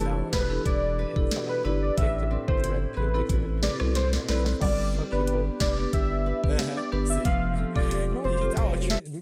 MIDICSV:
0, 0, Header, 1, 6, 480
1, 0, Start_track
1, 0, Key_signature, 0, "minor"
1, 0, Tempo, 659341
1, 1438, Time_signature, 4, 2, 24, 8
1, 6553, End_track
2, 0, Start_track
2, 0, Title_t, "Soft synth lead"
2, 0, Program_c, 0, 80
2, 0, Note_on_c, 0, 69, 86
2, 93, Note_off_c, 0, 69, 0
2, 238, Note_on_c, 0, 71, 88
2, 446, Note_off_c, 0, 71, 0
2, 478, Note_on_c, 0, 74, 97
2, 823, Note_off_c, 0, 74, 0
2, 1083, Note_on_c, 0, 71, 82
2, 1182, Note_off_c, 0, 71, 0
2, 1324, Note_on_c, 0, 74, 76
2, 1423, Note_off_c, 0, 74, 0
2, 1437, Note_on_c, 0, 76, 105
2, 1645, Note_off_c, 0, 76, 0
2, 1805, Note_on_c, 0, 72, 93
2, 2013, Note_off_c, 0, 72, 0
2, 2157, Note_on_c, 0, 71, 82
2, 2366, Note_off_c, 0, 71, 0
2, 2639, Note_on_c, 0, 74, 78
2, 2749, Note_off_c, 0, 74, 0
2, 2878, Note_on_c, 0, 72, 84
2, 2988, Note_off_c, 0, 72, 0
2, 3119, Note_on_c, 0, 71, 72
2, 3229, Note_off_c, 0, 71, 0
2, 3358, Note_on_c, 0, 74, 102
2, 3566, Note_off_c, 0, 74, 0
2, 3726, Note_on_c, 0, 71, 82
2, 3934, Note_off_c, 0, 71, 0
2, 4077, Note_on_c, 0, 74, 90
2, 4286, Note_off_c, 0, 74, 0
2, 4318, Note_on_c, 0, 76, 110
2, 4663, Note_off_c, 0, 76, 0
2, 4924, Note_on_c, 0, 74, 85
2, 5023, Note_off_c, 0, 74, 0
2, 5165, Note_on_c, 0, 76, 82
2, 5263, Note_off_c, 0, 76, 0
2, 5278, Note_on_c, 0, 77, 103
2, 5486, Note_off_c, 0, 77, 0
2, 5645, Note_on_c, 0, 74, 82
2, 5853, Note_off_c, 0, 74, 0
2, 5998, Note_on_c, 0, 72, 88
2, 6206, Note_off_c, 0, 72, 0
2, 6478, Note_on_c, 0, 76, 84
2, 6553, Note_off_c, 0, 76, 0
2, 6553, End_track
3, 0, Start_track
3, 0, Title_t, "Marimba"
3, 0, Program_c, 1, 12
3, 236, Note_on_c, 1, 67, 80
3, 288, Note_off_c, 1, 67, 0
3, 363, Note_on_c, 1, 62, 71
3, 364, Note_on_c, 1, 64, 65
3, 365, Note_on_c, 1, 67, 66
3, 367, Note_on_c, 1, 69, 79
3, 455, Note_off_c, 1, 62, 0
3, 455, Note_off_c, 1, 64, 0
3, 455, Note_off_c, 1, 67, 0
3, 456, Note_off_c, 1, 69, 0
3, 717, Note_on_c, 1, 67, 74
3, 720, Note_on_c, 1, 71, 82
3, 769, Note_off_c, 1, 67, 0
3, 770, Note_off_c, 1, 71, 0
3, 845, Note_on_c, 1, 62, 64
3, 847, Note_on_c, 1, 64, 60
3, 847, Note_on_c, 1, 67, 62
3, 848, Note_on_c, 1, 69, 75
3, 936, Note_off_c, 1, 62, 0
3, 936, Note_off_c, 1, 64, 0
3, 936, Note_off_c, 1, 67, 0
3, 937, Note_off_c, 1, 69, 0
3, 1198, Note_on_c, 1, 62, 79
3, 1199, Note_on_c, 1, 64, 73
3, 1201, Note_on_c, 1, 67, 72
3, 1202, Note_on_c, 1, 74, 84
3, 1300, Note_off_c, 1, 62, 0
3, 1300, Note_off_c, 1, 64, 0
3, 1301, Note_off_c, 1, 67, 0
3, 1302, Note_off_c, 1, 74, 0
3, 1678, Note_on_c, 1, 69, 80
3, 1682, Note_on_c, 1, 71, 86
3, 1729, Note_off_c, 1, 69, 0
3, 1731, Note_off_c, 1, 71, 0
3, 1805, Note_on_c, 1, 60, 70
3, 1806, Note_on_c, 1, 64, 64
3, 1807, Note_on_c, 1, 69, 65
3, 1809, Note_on_c, 1, 71, 77
3, 1895, Note_off_c, 1, 60, 0
3, 1896, Note_off_c, 1, 64, 0
3, 1897, Note_off_c, 1, 69, 0
3, 1898, Note_off_c, 1, 71, 0
3, 2159, Note_on_c, 1, 69, 76
3, 2162, Note_on_c, 1, 71, 86
3, 2209, Note_off_c, 1, 69, 0
3, 2211, Note_off_c, 1, 71, 0
3, 2285, Note_on_c, 1, 60, 70
3, 2287, Note_on_c, 1, 64, 64
3, 2288, Note_on_c, 1, 69, 65
3, 2290, Note_on_c, 1, 71, 79
3, 2376, Note_off_c, 1, 60, 0
3, 2376, Note_off_c, 1, 64, 0
3, 2377, Note_off_c, 1, 69, 0
3, 2378, Note_off_c, 1, 71, 0
3, 2639, Note_on_c, 1, 69, 74
3, 2642, Note_on_c, 1, 71, 82
3, 2689, Note_off_c, 1, 69, 0
3, 2691, Note_off_c, 1, 71, 0
3, 2767, Note_on_c, 1, 60, 67
3, 2768, Note_on_c, 1, 64, 58
3, 2769, Note_on_c, 1, 69, 61
3, 2771, Note_on_c, 1, 71, 75
3, 2856, Note_off_c, 1, 60, 0
3, 2857, Note_off_c, 1, 64, 0
3, 2857, Note_off_c, 1, 69, 0
3, 2858, Note_off_c, 1, 71, 0
3, 3118, Note_on_c, 1, 60, 75
3, 3119, Note_on_c, 1, 64, 72
3, 3120, Note_on_c, 1, 69, 70
3, 3120, Note_on_c, 1, 74, 84
3, 3220, Note_off_c, 1, 60, 0
3, 3220, Note_off_c, 1, 64, 0
3, 3221, Note_off_c, 1, 69, 0
3, 3221, Note_off_c, 1, 74, 0
3, 3598, Note_on_c, 1, 67, 78
3, 3602, Note_on_c, 1, 71, 89
3, 3649, Note_off_c, 1, 67, 0
3, 3651, Note_off_c, 1, 71, 0
3, 3725, Note_on_c, 1, 59, 71
3, 3726, Note_on_c, 1, 62, 65
3, 3728, Note_on_c, 1, 67, 64
3, 3729, Note_on_c, 1, 74, 75
3, 3815, Note_off_c, 1, 59, 0
3, 3816, Note_off_c, 1, 62, 0
3, 3817, Note_off_c, 1, 67, 0
3, 3817, Note_off_c, 1, 74, 0
3, 4078, Note_on_c, 1, 67, 77
3, 4082, Note_on_c, 1, 71, 90
3, 4129, Note_off_c, 1, 67, 0
3, 4131, Note_off_c, 1, 71, 0
3, 4206, Note_on_c, 1, 59, 69
3, 4207, Note_on_c, 1, 62, 64
3, 4209, Note_on_c, 1, 67, 66
3, 4209, Note_on_c, 1, 71, 78
3, 4296, Note_off_c, 1, 59, 0
3, 4296, Note_off_c, 1, 62, 0
3, 4297, Note_off_c, 1, 67, 0
3, 4297, Note_off_c, 1, 71, 0
3, 4556, Note_on_c, 1, 67, 72
3, 4559, Note_on_c, 1, 71, 85
3, 4608, Note_off_c, 1, 67, 0
3, 4610, Note_off_c, 1, 71, 0
3, 4685, Note_on_c, 1, 59, 66
3, 4686, Note_on_c, 1, 62, 60
3, 4688, Note_on_c, 1, 67, 59
3, 4688, Note_on_c, 1, 71, 70
3, 4775, Note_off_c, 1, 59, 0
3, 4776, Note_off_c, 1, 62, 0
3, 4777, Note_off_c, 1, 67, 0
3, 4777, Note_off_c, 1, 71, 0
3, 5037, Note_on_c, 1, 59, 77
3, 5038, Note_on_c, 1, 62, 68
3, 5039, Note_on_c, 1, 67, 73
3, 5040, Note_on_c, 1, 71, 88
3, 5139, Note_off_c, 1, 59, 0
3, 5140, Note_off_c, 1, 62, 0
3, 5140, Note_off_c, 1, 67, 0
3, 5141, Note_off_c, 1, 71, 0
3, 5516, Note_on_c, 1, 67, 77
3, 5520, Note_on_c, 1, 69, 87
3, 5568, Note_off_c, 1, 67, 0
3, 5570, Note_off_c, 1, 69, 0
3, 5644, Note_on_c, 1, 60, 71
3, 5646, Note_on_c, 1, 65, 64
3, 5646, Note_on_c, 1, 67, 67
3, 5648, Note_on_c, 1, 69, 81
3, 5735, Note_off_c, 1, 60, 0
3, 5736, Note_off_c, 1, 65, 0
3, 5736, Note_off_c, 1, 67, 0
3, 5737, Note_off_c, 1, 69, 0
3, 5997, Note_on_c, 1, 67, 76
3, 6000, Note_on_c, 1, 72, 85
3, 6048, Note_off_c, 1, 67, 0
3, 6050, Note_off_c, 1, 72, 0
3, 6124, Note_on_c, 1, 60, 70
3, 6124, Note_on_c, 1, 65, 66
3, 6126, Note_on_c, 1, 67, 66
3, 6127, Note_on_c, 1, 69, 78
3, 6215, Note_off_c, 1, 60, 0
3, 6215, Note_off_c, 1, 65, 0
3, 6216, Note_off_c, 1, 67, 0
3, 6216, Note_off_c, 1, 69, 0
3, 6477, Note_on_c, 1, 67, 73
3, 6480, Note_on_c, 1, 71, 83
3, 6529, Note_off_c, 1, 67, 0
3, 6530, Note_off_c, 1, 71, 0
3, 6553, End_track
4, 0, Start_track
4, 0, Title_t, "Nylon-string guitar"
4, 0, Program_c, 2, 24
4, 0, Note_on_c, 2, 52, 85
4, 0, Note_on_c, 2, 62, 65
4, 0, Note_on_c, 2, 64, 63
4, 230, Note_off_c, 2, 62, 0
4, 239, Note_on_c, 2, 62, 65
4, 476, Note_off_c, 2, 64, 0
4, 479, Note_on_c, 2, 64, 68
4, 719, Note_on_c, 2, 71, 70
4, 957, Note_off_c, 2, 64, 0
4, 959, Note_on_c, 2, 64, 67
4, 1196, Note_off_c, 2, 71, 0
4, 1199, Note_on_c, 2, 71, 74
4, 1439, Note_on_c, 2, 45, 84
4, 1489, Note_off_c, 2, 62, 0
4, 1679, Note_on_c, 2, 60, 65
4, 1701, Note_off_c, 2, 71, 0
4, 1917, Note_off_c, 2, 64, 0
4, 1920, Note_on_c, 2, 64, 65
4, 2067, Note_off_c, 2, 52, 0
4, 2151, Note_off_c, 2, 60, 0
4, 2160, Note_on_c, 2, 60, 63
4, 2391, Note_off_c, 2, 64, 0
4, 2400, Note_on_c, 2, 64, 65
4, 2639, Note_on_c, 2, 71, 69
4, 2870, Note_off_c, 2, 64, 0
4, 2879, Note_on_c, 2, 64, 65
4, 3116, Note_off_c, 2, 71, 0
4, 3119, Note_on_c, 2, 71, 72
4, 3359, Note_off_c, 2, 45, 0
4, 3359, Note_on_c, 2, 55, 84
4, 3409, Note_off_c, 2, 64, 0
4, 3410, Note_off_c, 2, 60, 0
4, 3599, Note_on_c, 2, 62, 65
4, 3839, Note_on_c, 2, 67, 67
4, 4070, Note_off_c, 2, 62, 0
4, 4079, Note_on_c, 2, 62, 65
4, 4316, Note_off_c, 2, 67, 0
4, 4319, Note_on_c, 2, 67, 67
4, 4555, Note_off_c, 2, 71, 0
4, 4558, Note_on_c, 2, 71, 73
4, 4796, Note_off_c, 2, 67, 0
4, 4799, Note_on_c, 2, 67, 65
4, 5030, Note_off_c, 2, 71, 0
4, 5039, Note_on_c, 2, 71, 73
4, 5275, Note_off_c, 2, 55, 0
4, 5278, Note_on_c, 2, 53, 86
4, 5329, Note_off_c, 2, 62, 0
4, 5329, Note_off_c, 2, 71, 0
4, 5519, Note_on_c, 2, 60, 66
4, 5756, Note_off_c, 2, 67, 0
4, 5759, Note_on_c, 2, 67, 69
4, 5990, Note_off_c, 2, 60, 0
4, 5999, Note_on_c, 2, 60, 67
4, 6235, Note_off_c, 2, 67, 0
4, 6238, Note_on_c, 2, 67, 66
4, 6479, Note_on_c, 2, 69, 70
4, 6553, Note_off_c, 2, 53, 0
4, 6553, Note_off_c, 2, 60, 0
4, 6553, Note_off_c, 2, 67, 0
4, 6553, Note_off_c, 2, 69, 0
4, 6553, End_track
5, 0, Start_track
5, 0, Title_t, "Sub bass"
5, 0, Program_c, 3, 38
5, 0, Note_on_c, 3, 29, 93
5, 161, Note_off_c, 3, 29, 0
5, 238, Note_on_c, 3, 28, 92
5, 426, Note_off_c, 3, 28, 0
5, 476, Note_on_c, 3, 28, 113
5, 764, Note_off_c, 3, 28, 0
5, 844, Note_on_c, 3, 28, 86
5, 933, Note_off_c, 3, 28, 0
5, 1198, Note_on_c, 3, 31, 91
5, 1385, Note_off_c, 3, 31, 0
5, 1438, Note_on_c, 3, 33, 109
5, 1725, Note_off_c, 3, 33, 0
5, 1807, Note_on_c, 3, 31, 103
5, 2082, Note_off_c, 3, 31, 0
5, 2158, Note_on_c, 3, 33, 94
5, 2346, Note_off_c, 3, 33, 0
5, 2397, Note_on_c, 3, 33, 99
5, 2685, Note_off_c, 3, 33, 0
5, 2768, Note_on_c, 3, 36, 85
5, 3043, Note_off_c, 3, 36, 0
5, 3119, Note_on_c, 3, 35, 97
5, 3307, Note_off_c, 3, 35, 0
5, 3359, Note_on_c, 3, 31, 110
5, 3646, Note_off_c, 3, 31, 0
5, 3726, Note_on_c, 3, 31, 96
5, 4002, Note_off_c, 3, 31, 0
5, 4079, Note_on_c, 3, 29, 91
5, 4266, Note_off_c, 3, 29, 0
5, 4317, Note_on_c, 3, 31, 99
5, 4605, Note_off_c, 3, 31, 0
5, 4686, Note_on_c, 3, 31, 83
5, 4774, Note_off_c, 3, 31, 0
5, 5039, Note_on_c, 3, 31, 97
5, 5226, Note_off_c, 3, 31, 0
5, 5278, Note_on_c, 3, 29, 109
5, 5565, Note_off_c, 3, 29, 0
5, 5647, Note_on_c, 3, 28, 97
5, 5922, Note_off_c, 3, 28, 0
5, 5998, Note_on_c, 3, 29, 90
5, 6186, Note_off_c, 3, 29, 0
5, 6238, Note_on_c, 3, 29, 95
5, 6525, Note_off_c, 3, 29, 0
5, 6553, End_track
6, 0, Start_track
6, 0, Title_t, "Drums"
6, 0, Note_on_c, 9, 42, 72
6, 73, Note_off_c, 9, 42, 0
6, 238, Note_on_c, 9, 36, 102
6, 238, Note_on_c, 9, 38, 121
6, 311, Note_off_c, 9, 36, 0
6, 311, Note_off_c, 9, 38, 0
6, 477, Note_on_c, 9, 36, 101
6, 478, Note_on_c, 9, 42, 69
6, 549, Note_off_c, 9, 36, 0
6, 551, Note_off_c, 9, 42, 0
6, 845, Note_on_c, 9, 36, 99
6, 918, Note_off_c, 9, 36, 0
6, 957, Note_on_c, 9, 38, 119
6, 957, Note_on_c, 9, 42, 98
6, 1029, Note_off_c, 9, 42, 0
6, 1030, Note_off_c, 9, 38, 0
6, 1438, Note_on_c, 9, 36, 119
6, 1438, Note_on_c, 9, 42, 82
6, 1511, Note_off_c, 9, 36, 0
6, 1511, Note_off_c, 9, 42, 0
6, 1806, Note_on_c, 9, 36, 105
6, 1879, Note_off_c, 9, 36, 0
6, 1920, Note_on_c, 9, 42, 73
6, 1993, Note_off_c, 9, 42, 0
6, 2398, Note_on_c, 9, 36, 105
6, 2399, Note_on_c, 9, 42, 73
6, 2470, Note_off_c, 9, 36, 0
6, 2472, Note_off_c, 9, 42, 0
6, 2640, Note_on_c, 9, 38, 117
6, 2713, Note_off_c, 9, 38, 0
6, 2765, Note_on_c, 9, 37, 103
6, 2838, Note_off_c, 9, 37, 0
6, 2877, Note_on_c, 9, 42, 98
6, 2879, Note_on_c, 9, 38, 63
6, 2950, Note_off_c, 9, 42, 0
6, 2951, Note_off_c, 9, 38, 0
6, 3007, Note_on_c, 9, 38, 70
6, 3080, Note_off_c, 9, 38, 0
6, 3120, Note_on_c, 9, 38, 91
6, 3192, Note_off_c, 9, 38, 0
6, 3247, Note_on_c, 9, 38, 91
6, 3320, Note_off_c, 9, 38, 0
6, 3359, Note_on_c, 9, 36, 114
6, 3359, Note_on_c, 9, 49, 87
6, 3432, Note_off_c, 9, 36, 0
6, 3432, Note_off_c, 9, 49, 0
6, 3840, Note_on_c, 9, 42, 69
6, 3912, Note_off_c, 9, 42, 0
6, 4078, Note_on_c, 9, 38, 123
6, 4079, Note_on_c, 9, 36, 107
6, 4151, Note_off_c, 9, 38, 0
6, 4152, Note_off_c, 9, 36, 0
6, 4317, Note_on_c, 9, 36, 105
6, 4318, Note_on_c, 9, 42, 70
6, 4390, Note_off_c, 9, 36, 0
6, 4391, Note_off_c, 9, 42, 0
6, 4685, Note_on_c, 9, 36, 106
6, 4758, Note_off_c, 9, 36, 0
6, 4797, Note_on_c, 9, 38, 120
6, 4797, Note_on_c, 9, 42, 99
6, 4870, Note_off_c, 9, 38, 0
6, 4870, Note_off_c, 9, 42, 0
6, 5278, Note_on_c, 9, 36, 119
6, 5278, Note_on_c, 9, 42, 85
6, 5351, Note_off_c, 9, 36, 0
6, 5351, Note_off_c, 9, 42, 0
6, 5647, Note_on_c, 9, 36, 104
6, 5719, Note_off_c, 9, 36, 0
6, 5760, Note_on_c, 9, 42, 70
6, 5833, Note_off_c, 9, 42, 0
6, 6237, Note_on_c, 9, 36, 108
6, 6238, Note_on_c, 9, 42, 69
6, 6310, Note_off_c, 9, 36, 0
6, 6311, Note_off_c, 9, 42, 0
6, 6479, Note_on_c, 9, 38, 117
6, 6552, Note_off_c, 9, 38, 0
6, 6553, End_track
0, 0, End_of_file